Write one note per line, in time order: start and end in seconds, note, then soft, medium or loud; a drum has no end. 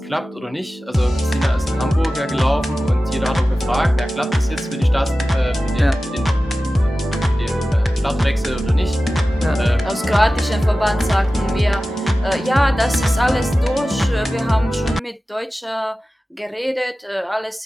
0.00 0.92 G3 medium
0.00 0.92 B3 medium
0.00 0.92 E4 medium
0.00 0.92 A4 medium
0.94 1.65 D2 loud
0.94 1.65 F#3 medium
0.94 1.02 A3 loud
0.94 1.65 C4 medium
0.94 1.65 D4 medium
0.94 1.65 A4 medium
0.94 kick loud
0.94 closed hi-hat soft
0.94 crash loud
0.94 shaker soft
1.19 1.93 C5 loud
1.19 open hi-hat medium
1.19 shaker loud
1.32 1.42 A3 loud
1.32 finger snap medium
1.32 closed hi-hat medium
1.32 shaker medium
1.43 kick loud
1.43 clap loud
1.43 closed hi-hat soft
1.43 shaker soft
1.67 1.88 C2 loud
1.67 1.75 E3 medium
1.67 2.86 F#3 medium
1.67 2.86 C4 medium
1.67 2.86 D4 medium
1.67 2.86 A4 medium
1.67 open hi-hat medium
1.67 shaker medium
1.81 1.87 A3 medium
1.81 closed hi-hat medium
1.81 shaker soft
1.91 2.03 F#2 loud
1.91 2.41 E5 loud
1.91 kick loud
1.91 closed hi-hat soft
1.91 shaker soft
2.05 finger snap medium
2.15 open hi-hat medium
2.15 shaker loud
2.29 2.86 D2 medium
2.29 2.39 C4 medium
2.29 closed hi-hat medium
2.29 shaker medium
2.39 2.47 A3 loud
2.39 2.90 D5 loud
2.39 kick loud
2.39 clap medium
2.39 closed hi-hat soft
2.39 shaker soft
2.63 finger snap loud
2.63 open hi-hat medium
2.63 shaker medium
2.77 2.87 A3 loud
2.77 closed hi-hat medium
2.77 shaker medium
2.87 3.58 A1 loud
2.87 3.58 F#3 medium
2.87 3.58 A3 medium
2.87 3.58 C4 medium
2.87 3.58 A4 medium
2.87 3.37 C5 medium
2.87 kick loud
2.87 closed hi-hat soft
2.87 shaker soft
3.12 3.20 E3 medium
3.12 open hi-hat medium
3.12 shaker loud
3.25 3.32 A3 medium
3.25 finger snap loud
3.25 clap soft
3.25 closed hi-hat medium
3.25 shaker medium
3.36 kick loud
3.36 clap loud
3.36 closed hi-hat soft
3.36 shaker soft
3.61 3.82 F#1 loud
3.61 4.79 F#3 medium
3.61 4.79 B3 medium
3.61 4.79 C4 medium
3.61 4.79 A4 loud
3.61 open hi-hat loud
3.61 shaker loud
3.74 3.85 C4 medium
3.74 closed hi-hat medium
3.74 shaker medium
3.85 3.92 A3 loud
3.85 kick loud
3.85 closed hi-hat soft
3.85 shaker soft
3.99 finger snap medium
4.09 open hi-hat medium
4.09 shaker medium
4.22 4.32 A3 loud
4.22 closed hi-hat medium
4.22 shaker medium
4.33 kick loud
4.33 clap medium
4.33 closed hi-hat soft
4.33 shaker soft
4.57 4.65 E3 medium
4.57 finger snap loud
4.57 open hi-hat loud
4.57 shaker medium
4.71 4.77 A3 medium
4.71 closed hi-hat medium
4.71 shaker medium
4.82 5.52 C2 loud
4.82 5.52 E3 medium
4.82 5.52 C4 medium
4.82 5.52 D4 medium
4.82 5.52 B4 loud
4.82 kick loud
4.82 closed hi-hat soft
4.82 shaker soft
5.06 5.81 E5 loud
5.06 open hi-hat medium
5.06 shaker loud
5.19 5.29 C4 medium
5.19 finger snap loud
5.19 closed hi-hat medium
5.19 shaker medium
5.30 5.38 A3 loud
5.30 kick loud
5.30 clap loud
5.30 closed hi-hat soft
5.30 shaker soft
5.54 5.75 G1 loud
5.54 6.73 E3 medium
5.54 6.73 C4 medium
5.54 6.73 D4 medium
5.54 6.73 C5 medium
5.54 open hi-hat loud
5.54 shaker medium
5.68 5.78 A3 loud
5.68 closed hi-hat medium
5.68 shaker medium
5.78 5.90 E2 loud
5.78 6.30 D5 loud
5.78 kick loud
5.78 closed hi-hat soft
5.78 shaker soft
5.92 finger snap medium
6.03 6.10 E3 medium
6.03 open hi-hat medium
6.03 shaker medium
6.17 6.73 C2 medium
6.17 6.22 A3 medium
6.17 closed hi-hat medium
6.17 shaker medium
6.27 6.78 C5 loud
6.27 kick loud
6.27 clap medium
6.27 closed hi-hat soft
6.27 shaker soft
6.51 finger snap loud
6.51 open hi-hat medium
6.51 shaker loud
6.65 6.75 C4 medium
6.65 closed hi-hat medium
6.65 shaker medium
6.75 7.45 G1 loud
6.75 7.45 A3 medium
6.75 6.83 A3 loud
6.75 7.45 E4 medium
6.75 7.45 G4 medium
6.75 7.45 B4 medium
6.75 7.14 D5 loud
6.75 kick loud
6.75 closed hi-hat soft
6.75 shaker soft
6.99 open hi-hat medium
6.99 shaker medium
7.12 7.23 A3 loud
7.12 7.46 B4 medium
7.12 finger snap medium
7.12 clap soft
7.12 closed hi-hat medium
7.12 shaker medium
7.23 kick loud
7.23 clap loud
7.23 closed hi-hat soft
7.23 shaker soft
7.48 7.69 E1 loud
7.48 7.55 E3 medium
7.48 8.66 A3 medium
7.48 8.66 E4 medium
7.48 8.66 G4 medium
7.48 8.66 B4 medium
7.48 7.93 B4 medium
7.48 open hi-hat medium
7.48 shaker medium
7.61 7.67 A3 medium
7.61 closed hi-hat medium
7.61 shaker medium
7.72 kick loud
7.72 closed hi-hat soft
7.72 shaker soft
7.86 finger snap medium
7.86 kick medium
7.96 8.42 G1 medium
7.96 open hi-hat medium
7.96 shaker loud
8.10 8.20 B3 medium
8.10 closed hi-hat medium
8.10 shaker medium
8.20 8.28 A3 loud
8.20 kick loud
8.20 clap medium
8.20 closed hi-hat soft
8.20 shaker soft
8.45 8.56 D1 medium
8.45 finger snap loud
8.45 open hi-hat medium
8.45 shaker medium
8.58 8.67 D1 medium
8.58 8.67 A3 loud
8.58 closed hi-hat medium
8.58 shaker medium
8.69 9.39 D2 loud
8.69 9.39 F#3 medium
8.69 8.76 A3 loud
8.69 9.39 C4 medium
8.69 9.39 D4 medium
8.69 12.52 A4 medium
8.69 9.39 A4 medium
8.69 10.60 D5 medium
8.69 12.52 F#5 medium
8.69 12.52 C6 medium
8.69 kick loud
8.69 closed hi-hat soft
8.69 shaker soft
8.93 9.67 C5 loud
8.93 open hi-hat medium
8.93 shaker loud
9.06 9.16 A3 loud
9.06 finger snap medium
9.06 closed hi-hat medium
9.06 high conga medium
9.06 djembe bass medium
9.06 shaker soft
9.17 kick loud
9.17 clap loud
9.17 closed hi-hat soft
9.17 shaker soft
9.41 9.62 C2 medium
9.41 9.49 E3 medium
9.41 10.60 F#3 medium
9.41 10.60 C4 medium
9.41 10.60 D4 medium
9.41 10.60 A4 medium
9.41 open hi-hat medium
9.41 djembe tone medium
9.41 high conga loud
9.41 djembe bass medium
9.41 shaker medium
9.55 9.61 A3 medium
9.55 closed hi-hat medium
9.55 shaker soft
9.66 9.77 F#2 loud
9.66 10.15 E5 loud
9.66 kick loud
9.66 closed hi-hat soft
9.66 high conga medium
9.66 shaker soft
9.79 finger snap medium
9.90 open hi-hat medium
9.90 high conga medium
9.90 shaker medium
10.03 10.60 D2 medium
10.03 10.14 C4 medium
10.03 closed hi-hat medium
10.03 low conga loud
10.03 shaker medium
10.13 10.21 A3 loud
10.13 10.64 D5 loud
10.13 kick loud
10.13 clap medium
10.13 closed hi-hat soft
10.13 low conga loud
10.13 shaker soft
10.27 djembe tone medium
10.39 finger snap medium
10.39 open hi-hat medium
10.39 djembe slap loud
10.39 djembe tone medium
10.39 shaker loud
10.52 10.61 A3 loud
10.52 closed hi-hat medium
10.52 shaker medium
10.62 11.32 A1 loud
10.62 11.32 F#3 medium
10.62 11.33 A3 medium
10.62 11.32 C4 medium
10.62 11.33 A4 medium
10.62 11.11 C5 medium
10.62 14.99 B5 medium
10.62 kick loud
10.62 closed hi-hat soft
10.62 shaker soft
10.86 10.94 E3 medium
10.86 open hi-hat medium
10.86 shaker medium
11.00 11.06 A3 medium
11.00 finger snap medium
11.00 clap soft
11.00 closed hi-hat medium
11.00 high conga loud
11.00 djembe bass medium
11.00 shaker soft
11.11 kick loud
11.11 clap loud
11.11 closed hi-hat soft
11.11 shaker soft
11.24 djembe slap loud
11.34 11.56 F#1 loud
11.34 12.54 F#3 medium
11.34 12.53 B3 medium
11.34 12.53 C4 medium
11.34 12.54 A4 medium
11.34 open hi-hat medium
11.34 djembe tone medium
11.34 high conga loud
11.34 djembe bass medium
11.34 shaker medium
11.48 11.59 C4 medium
11.48 closed hi-hat medium
11.48 djembe slap medium
11.48 shaker soft
11.59 11.67 A3 loud
11.59 kick loud
11.59 closed hi-hat soft
11.59 high conga medium
11.59 shaker soft
11.73 finger snap medium
11.73 low conga medium
11.83 open hi-hat medium
11.83 djembe slap medium
11.83 djembe tone medium
11.83 shaker medium
11.97 12.06 A3 loud
11.97 closed hi-hat medium
11.97 shaker soft
12.07 kick loud
12.07 clap loud
12.07 closed hi-hat soft
12.07 djembe tone medium
12.07 low conga loud
12.07 shaker soft
12.21 high conga medium
12.31 12.39 E3 medium
12.31 finger snap medium
12.31 open hi-hat medium
12.31 djembe slap medium
12.31 high conga medium
12.31 shaker medium
12.45 12.51 A3 medium
12.45 closed hi-hat medium
12.45 shaker medium
12.55 13.26 C2 loud
12.55 13.26 E3 medium
12.55 14.47 C4 medium
12.55 13.26 C4 medium
12.55 13.26 D4 medium
12.55 13.26 B4 loud
12.55 14.47 E5 medium
12.55 14.47 D6 medium
12.55 kick loud
12.55 closed hi-hat soft
12.55 shaker soft
12.80 13.49 E5 loud
12.80 open hi-hat medium
12.80 shaker medium
12.94 13.04 C4 medium
12.94 finger snap medium
12.94 closed hi-hat medium
12.94 high conga medium
12.94 djembe bass loud
12.94 shaker soft
13.04 13.12 A3 loud
13.04 kick loud
13.04 clap loud
13.04 closed hi-hat soft
13.28 13.50 G1 loud
13.28 14.47 E3 medium
13.28 14.47 C4 medium
13.28 14.47 D4 medium
13.28 14.47 C5 medium
13.28 open hi-hat medium
13.28 high conga loud
13.28 djembe tone loud
13.28 djembe bass loud
13.28 shaker medium
13.42 13.52 A3 loud
13.42 closed hi-hat medium
13.42 shaker soft
13.53 13.64 E2 loud
13.53 14.03 D5 loud
13.53 kick loud
13.53 closed hi-hat soft
13.53 high conga medium
13.53 shaker soft
13.66 finger snap medium
13.77 13.84 E3 medium
13.77 open hi-hat medium
13.77 high conga medium
13.77 shaker medium
13.90 14.47 C2 medium
13.90 13.96 A3 medium
13.90 closed hi-hat medium
13.90 low conga loud
13.90 shaker medium
14.01 14.51 C5 loud
14.01 kick loud
14.01 clap loud
14.01 closed hi-hat soft
14.01 low conga loud
14.01 shaker soft
14.16 djembe tone medium
14.25 finger snap medium
14.25 open hi-hat medium
14.25 djembe slap loud
14.25 djembe tone medium
14.25 shaker medium
14.38 14.49 C4 medium
14.38 closed hi-hat medium
14.38 shaker soft
14.49 14.99 G1 loud
14.49 14.99 A3 medium
14.49 14.57 A3 loud
14.49 14.99 E4 medium
14.49 14.99 G4 medium
14.49 14.99 A4 medium
14.49 14.89 B4 loud
14.49 14.99 B4 loud
14.49 14.99 G5 medium
14.49 14.99 E6 medium
14.49 kick loud
14.49 closed hi-hat soft
14.49 djembe tone medium
14.49 shaker soft
14.73 open hi-hat medium
14.73 shaker medium
14.87 14.97 A3 loud
14.87 14.99 E5 loud
14.87 finger snap medium
14.87 clap soft
14.87 closed hi-hat medium
14.87 high conga medium
14.87 djembe bass loud
14.87 shaker soft